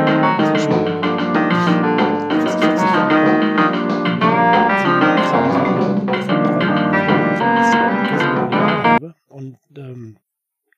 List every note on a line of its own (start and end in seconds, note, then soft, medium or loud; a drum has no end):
0.00 0.17 D2 medium
0.00 0.24 D#3 loud
0.00 0.24 F#3 medium
0.00 0.24 A3 medium
0.00 0.24 C4 loud
0.07 0.22 D#3 medium
0.07 high conga medium
0.07 high timbale medium
0.07 low timbale medium
0.07 claves medium
0.07 maracas medium
0.23 0.53 A1 loud
0.23 0.40 F#3 loud
0.23 high conga soft
0.23 maracas soft
0.38 0.83 D#3 medium
0.38 0.56 D#3 medium
0.38 0.83 F#3 medium
0.38 0.83 A3 medium
0.38 0.83 D#4 medium
0.38 high conga medium
0.38 high timbale medium
0.38 maracas medium
0.55 0.70 A1 medium
0.55 1.02 D3 medium
0.55 high conga medium
0.55 high timbale medium
0.55 claves medium
0.70 1.45 G1 medium
0.70 low conga loud
0.70 low timbale medium
0.70 maracas medium
0.86 low conga medium
0.86 high timbale medium
0.86 maracas soft
1.02 1.18 D3 medium
1.02 1.14 F3 medium
1.02 1.14 G3 medium
1.02 1.14 A#3 medium
1.02 1.14 D4 medium
1.02 high conga soft
1.02 high timbale medium
1.02 claves medium
1.02 maracas medium
1.18 1.52 F3 medium
1.18 1.52 G3 medium
1.18 1.52 A#3 medium
1.18 1.52 D4 medium
1.18 high conga soft
1.18 high timbale medium
1.18 maracas medium
1.34 1.52 D#3 medium
1.34 high conga medium
1.34 low timbale medium
1.34 maracas medium
1.50 1.95 A#1 loud
1.50 1.68 F3 loud
1.50 high conga soft
1.50 low conga medium
1.50 high timbale medium
1.50 claves medium
1.50 maracas soft
1.66 1.82 D#3 medium
1.66 2.11 F3 medium
1.66 2.11 G3 medium
1.66 2.11 A#3 medium
1.66 2.11 D4 medium
1.66 high conga soft
1.66 low conga medium
1.66 high timbale medium
1.66 maracas medium
1.83 2.32 D3 medium
1.83 high conga soft
1.98 2.72 G#1 medium
1.98 high conga medium
1.98 high timbale loud
1.98 low timbale loud
1.98 claves medium
1.98 maracas medium
2.15 maracas soft
2.30 2.46 D#3 medium
2.30 2.41 F#3 medium
2.30 2.42 A#3 medium
2.30 2.42 B3 medium
2.30 2.42 D#4 medium
2.30 high conga soft
2.30 high timbale medium
2.30 maracas medium
2.46 2.80 F#3 medium
2.46 2.80 A#3 medium
2.46 2.80 B3 medium
2.46 2.80 D#4 medium
2.46 high conga soft
2.46 high timbale medium
2.62 2.79 D#3 loud
2.62 high conga medium
2.62 high timbale loud
2.62 low timbale medium
2.62 claves medium
2.62 maracas medium
2.78 3.22 C#2 loud
2.78 2.95 F#3 loud
2.78 maracas soft
2.94 3.09 F3 loud
2.94 3.39 F3 medium
2.94 3.39 G#3 medium
2.94 3.39 B3 medium
2.94 3.39 D#4 medium
2.94 high conga soft
2.94 high timbale medium
2.94 maracas medium
3.10 3.55 D#3 loud
3.10 high conga soft
3.10 high timbale medium
3.10 claves medium
3.10 maracas medium
3.25 4.00 D#2 medium
3.25 high conga medium
3.25 low timbale loud
3.25 maracas medium
3.42 high conga medium
3.42 high timbale medium
3.42 maracas soft
3.57 3.67 D#3 loud
3.57 3.69 F3 medium
3.57 3.69 G3 medium
3.57 3.69 A#3 medium
3.57 3.69 D4 medium
3.57 high conga soft
3.57 high timbale medium
3.57 claves medium
3.57 maracas medium
3.73 4.07 F3 medium
3.73 4.07 G3 medium
3.73 4.07 A#3 medium
3.73 4.07 D4 medium
3.73 high conga soft
3.73 high timbale medium
3.73 maracas medium
3.89 high conga medium
3.89 low timbale medium
3.89 maracas medium
4.05 4.50 A#1 loud
4.05 high conga soft
4.05 low conga medium
4.05 high timbale medium
4.05 claves medium
4.05 maracas soft
4.21 4.66 F3 medium
4.21 4.66 G3 medium
4.21 4.66 A#3 loud
4.21 4.66 A#3 medium
4.21 4.66 D4 medium
4.21 high conga soft
4.21 low conga medium
4.21 high timbale medium
4.21 maracas medium
4.38 high conga soft
4.53 5.28 D2 medium
4.53 high conga medium
4.53 high timbale loud
4.53 low timbale loud
4.53 claves medium
4.53 maracas medium
4.69 4.87 G3 loud
4.69 maracas soft
4.85 4.96 F3 medium
4.85 5.01 F3 loud
4.85 4.96 G#3 medium
4.85 4.96 C4 medium
4.85 4.97 D4 medium
4.85 high conga soft
4.85 high timbale medium
4.85 maracas medium
5.01 5.19 D#3 loud
5.01 5.35 F3 medium
5.01 5.35 G#3 medium
5.01 5.35 C4 medium
5.01 5.35 D4 medium
5.01 high conga soft
5.01 high timbale medium
5.01 maracas medium
5.17 5.33 C3 medium
5.17 high conga medium
5.17 high timbale loud
5.17 low timbale medium
5.17 claves medium
5.17 maracas medium
5.33 5.63 G1 medium
5.33 5.51 A#2 loud
5.33 high conga soft
5.33 high timbale medium
5.33 maracas soft
5.44 high timbale medium
5.49 5.81 B2 loud
5.49 5.94 F3 medium
5.49 5.94 G3 medium
5.49 5.94 B3 medium
5.49 5.94 D4 medium
5.49 high conga soft
5.49 maracas medium
5.55 high timbale loud
5.65 5.80 B1 medium
5.65 high conga soft
5.65 low timbale medium
5.65 claves medium
5.65 maracas medium
5.76 low timbale medium
5.81 6.55 C2 medium
5.81 high conga medium
5.81 maracas medium
5.97 high conga medium
5.97 maracas soft
6.08 low timbale medium
6.13 high conga soft
6.13 high timbale medium
6.13 claves medium
6.29 6.57 D#3 medium
6.29 6.57 F3 medium
6.29 6.57 A#3 medium
6.29 6.57 D4 loud
6.29 high conga soft
6.29 high timbale medium
6.45 high conga medium
6.45 low timbale medium
6.60 7.05 G2 medium
6.60 6.90 F3 medium
6.60 high conga soft
6.60 low conga medium
6.60 high timbale medium
6.60 claves medium
6.68 6.96 D#3 medium
6.68 6.96 F3 medium
6.68 6.96 A#3 medium
6.68 6.96 D4 medium
6.77 high conga soft
6.77 high timbale medium
6.92 7.42 G3 loud
6.92 high conga soft
7.08 7.83 G#2 medium
7.08 7.31 D#3 medium
7.08 7.31 F3 medium
7.08 7.31 A#3 medium
7.08 7.31 D4 medium
7.08 high conga medium
7.08 high timbale loud
7.08 low timbale medium
7.08 claves medium
7.24 high conga medium
7.40 7.68 C#3 medium
7.40 7.69 F#3 medium
7.40 7.90 A#3 loud
7.40 7.69 A#3 medium
7.40 7.69 B3 medium
7.40 high conga soft
7.40 high timbale medium
7.56 high conga soft
7.56 high timbale medium
7.72 high conga medium
7.72 high timbale loud
7.72 low timbale medium
7.72 claves medium
7.80 8.03 C#3 medium
7.80 8.03 F#3 medium
7.80 8.03 A#3 medium
7.80 8.03 B3 medium
7.88 8.33 C#2 medium
7.88 8.20 G3 medium
7.88 high conga soft
8.04 high conga soft
8.04 high timbale medium
8.13 8.40 D3 medium
8.13 8.40 F3 medium
8.13 8.40 G#3 medium
8.13 8.40 B3 medium
8.20 8.35 F3 medium
8.20 high conga soft
8.20 high timbale medium
8.20 claves medium
8.36 8.98 F#2 medium
8.36 high conga medium
8.36 low timbale medium
8.52 8.68 D3 medium
8.52 8.68 F3 medium
8.52 8.68 G#3 medium
8.52 8.82 G#3 loud
8.52 8.68 B3 medium
8.52 high conga medium
8.52 high timbale medium
8.68 high conga soft
8.68 high timbale medium
8.68 claves medium
8.84 8.98 D#3 medium
8.84 8.98 F3 medium
8.84 8.98 G#3 medium
8.84 8.98 A#3 loud
8.84 8.98 A#3 medium
8.84 high conga soft
8.84 high timbale medium